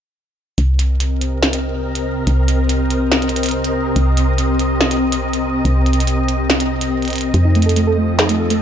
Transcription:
0.58 C2 C3, closed hi-hat
0.64 C4
0.70 A#4
0.75 D#5
0.79 closed hi-hat
1.00 closed hi-hat
1.21 closed hi-hat
1.43 snare
1.53 closed hi-hat
1.95 closed hi-hat
2.27 C2, closed hi-hat
2.48 closed hi-hat
2.69 closed hi-hat
2.90 closed hi-hat
3.12 snare
3.22 closed hi-hat
3.29 closed hi-hat
3.36 closed hi-hat
3.43 closed hi-hat
3.46 closed hi-hat
3.49 closed hi-hat
3.51 closed hi-hat
3.64 closed hi-hat
3.96 C2, closed hi-hat
4.17 closed hi-hat
4.38 closed hi-hat
4.59 closed hi-hat
4.81 snare
4.91 closed hi-hat
5.12 closed hi-hat
5.33 closed hi-hat
5.65 C2, closed hi-hat
5.86 closed hi-hat
5.93 closed hi-hat
6.00 closed hi-hat
6.07 closed hi-hat
6.29 closed hi-hat
6.50 snare
6.60 closed hi-hat
6.81 closed hi-hat
7.02 closed hi-hat
7.05 closed hi-hat
7.08 closed hi-hat
7.10 closed hi-hat
7.13 closed hi-hat
7.16 closed hi-hat
7.18 closed hi-hat
7.21 closed hi-hat
7.34 F2 F3, closed hi-hat
7.45 D#4
7.55 A3, closed hi-hat
7.62 A4, closed hi-hat
7.69 A4, closed hi-hat
7.76 A3, closed hi-hat
7.87 A4
7.98 A3
8.19 D#4, snare
8.29 A3, closed hi-hat
8.40 A4
8.50 A3, closed hi-hat

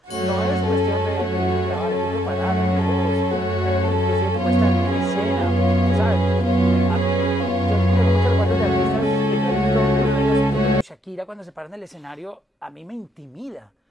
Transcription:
0.09 F#2 A3 F#4 C#5, triangle
0.64 C#4 A4
1.19 F#2 A3 F#4 C#5
1.74 C#4 A4
2.27 F#2 A3 F#4 C#5
2.80 C#4 A4
3.33 F#2 A3 F#4 C#5
3.85 C#4 A4
4.38 F#2 B3 F4 C#5
4.90 C#4 G#4 B4
5.41 F#2 B3 F4 C#5
5.93 C#4 G#4 B4
6.43 F#2 B3 F4 C#5
6.93 C#4 G#4 B4
7.42 F#2 B3 F4 C#5
7.95 C#4 G#4 B4
8.47 C#2 A3 F#4 C#5
8.99 C#4 A4
9.50 C#2 A3 F#4 C#5
10.02 C#4 A4
10.54 C#2 A3 F#4 C#5

